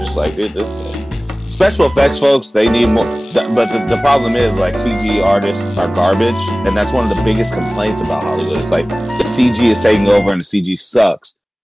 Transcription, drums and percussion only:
0.07 high conga soft
0.07 high timbale medium
0.07 maracas soft
0.25 high bongo medium
0.25 low bongo medium
0.25 high conga soft
0.25 low timbale medium
0.25 short guiro medium
0.25 maracas medium
0.43 high bongo soft
0.43 high timbale medium
0.43 short guiro medium
0.43 maracas soft
0.59 high bongo medium
0.59 high conga soft
0.59 high timbale medium
0.59 long guiro medium
0.59 maracas medium
0.77 high bongo soft
0.77 high conga soft
0.77 maracas soft
0.94 high bongo medium
0.94 high conga medium
0.94 high timbale medium
0.94 low timbale medium
0.94 short guiro medium
0.94 maracas medium
1.11 high conga soft
1.11 short guiro medium
1.11 maracas soft
1.29 high bongo medium
1.29 high conga soft
1.29 low conga medium
1.29 high timbale medium
1.29 long guiro medium
1.29 maracas medium
1.46 high bongo soft
1.46 high conga soft
1.46 low conga medium
1.46 maracas soft
1.63 high bongo medium
1.63 low bongo medium
1.63 high conga medium
1.63 high timbale medium
1.63 low timbale medium
1.63 short guiro medium
1.63 maracas medium
1.80 high bongo soft
1.80 high conga soft
1.80 high timbale medium
1.80 short guiro medium
1.80 maracas soft
1.97 low bongo medium
1.97 high conga loud
1.97 high timbale medium
1.97 long guiro medium
1.97 maracas loud
2.66 low bongo loud
2.66 high conga medium
2.66 high timbale loud
2.66 long guiro medium
2.66 maracas loud
2.83 low bongo medium
2.83 high conga medium
2.83 high timbale medium
2.83 long guiro medium
2.83 maracas medium
3.01 low bongo medium
3.01 high conga loud
3.01 high timbale medium
3.01 long guiro medium
3.01 maracas loud
3.36 high bongo medium
3.36 high conga soft
3.36 high timbale medium
3.36 maracas medium
3.53 high bongo soft
3.53 high conga soft
3.53 maracas soft
3.70 high bongo medium
3.70 high conga medium
3.70 high timbale medium
3.70 low timbale soft
3.70 short guiro medium
3.70 maracas medium
3.87 high conga soft
3.87 short guiro medium
3.87 maracas soft
4.04 high bongo medium
4.04 high conga soft
4.04 high timbale medium
4.04 long guiro medium
4.04 maracas medium
4.22 high bongo soft
4.22 high conga soft
4.22 maracas soft
4.38 high bongo medium
4.38 low bongo medium
4.38 high conga medium
4.38 high timbale medium
4.38 low timbale medium
4.38 short guiro medium
4.38 maracas medium
4.56 high conga soft
4.56 high timbale medium
4.56 short guiro medium
4.56 maracas soft
4.73 high bongo medium
4.73 high conga soft
4.73 long guiro medium
4.73 maracas medium
4.92 high bongo soft
4.92 high conga soft
4.92 maracas soft
5.08 high bongo medium
5.08 high conga medium
5.08 high timbale medium
5.08 low timbale soft
5.08 short guiro medium
5.08 maracas medium
5.25 high bongo soft
5.25 short guiro medium
5.25 maracas soft
5.42 high bongo medium
5.42 high conga soft
5.42 high timbale medium
5.42 long guiro medium
5.42 maracas medium
5.60 high conga soft
5.60 high timbale medium
5.60 maracas soft
5.77 high bongo medium
5.77 low bongo medium
5.77 low timbale medium
5.77 short guiro medium
5.77 maracas medium
5.95 high bongo soft
5.95 high conga medium
5.95 high timbale medium
5.95 short guiro medium
5.95 maracas soft
6.12 high bongo medium
6.12 high timbale medium
6.12 long guiro medium
6.12 maracas medium
6.30 high bongo soft
6.30 high conga soft
6.30 maracas soft
6.47 high bongo medium
6.47 high conga medium
6.47 high timbale medium
6.47 low timbale medium
6.47 short guiro medium
6.47 maracas medium
6.65 high conga soft
6.65 short guiro medium
6.65 maracas soft
6.82 high bongo medium
6.82 high conga soft
6.82 high timbale medium
6.82 long guiro medium
6.82 maracas medium
6.99 high bongo soft
6.99 high conga soft
6.99 maracas soft
7.17 high bongo medium
7.17 low bongo medium
7.17 high conga medium
7.17 high timbale medium
7.17 low timbale medium
7.17 short guiro medium
7.17 maracas medium
7.35 high bongo soft
7.35 high timbale medium
7.35 short guiro medium
7.35 maracas soft
7.52 high bongo medium
7.52 high conga soft
7.52 long guiro medium
7.52 maracas medium
7.69 high bongo soft
7.69 high conga soft
7.69 maracas soft
7.86 high bongo medium
7.86 high conga soft
7.86 high timbale medium
7.86 low timbale soft
7.86 short guiro medium
7.86 maracas medium
8.04 high bongo soft
8.04 short guiro medium
8.04 maracas soft
8.21 high bongo medium
8.21 high conga soft
8.21 high timbale medium
8.21 long guiro medium
8.21 maracas medium
8.38 high conga soft
8.38 high timbale medium
8.38 maracas soft
8.55 high bongo medium
8.55 low bongo medium
8.55 high conga soft
8.55 low timbale loud
8.55 short guiro medium
8.55 maracas medium
8.73 high conga medium
8.73 low timbale medium
8.73 short guiro medium
8.73 maracas soft
8.90 high bongo medium
8.90 high conga soft
8.90 high timbale medium
8.90 long guiro medium
8.90 maracas medium
9.08 high bongo soft
9.08 high conga soft
9.08 maracas soft
9.25 high bongo medium
9.25 high conga medium
9.25 high timbale medium
9.25 low timbale medium
9.25 short guiro medium
9.25 maracas medium
9.42 high conga soft
9.42 short guiro medium
9.42 maracas soft
9.59 high bongo medium
9.59 high conga soft
9.59 high timbale medium
9.59 long guiro medium
9.59 maracas medium
9.77 high bongo soft
9.77 high conga soft
9.77 maracas soft
9.93 high bongo medium
9.93 low bongo medium
9.93 high conga medium
9.93 high timbale medium
9.93 low timbale medium
9.93 short guiro medium
9.93 maracas medium
10.11 high bongo soft
10.11 high timbale medium
10.11 short guiro medium
10.11 maracas soft
10.28 long guiro medium

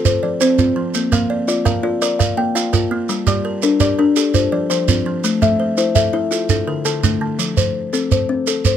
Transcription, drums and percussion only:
0.05 shekere medium
0.41 shekere medium
0.58 shekere medium
0.94 shekere medium
1.12 shekere medium
1.48 shekere medium
1.66 shekere medium
2.02 shekere medium
2.20 shekere medium
2.56 shekere medium
2.73 shekere medium
3.09 shekere soft
3.27 shekere medium
3.62 shekere medium
3.80 shekere medium
4.16 shekere medium
4.34 shekere medium
4.70 shekere medium
4.88 shekere medium
5.24 shekere medium
5.42 shekere medium
5.77 shekere medium
5.95 shekere medium
6.32 shekere medium
6.49 shekere medium
6.85 shekere medium
7.03 shekere medium
7.39 shekere medium
7.57 shekere medium
7.93 shekere medium
8.11 shekere medium
8.47 shekere medium
8.65 shekere medium

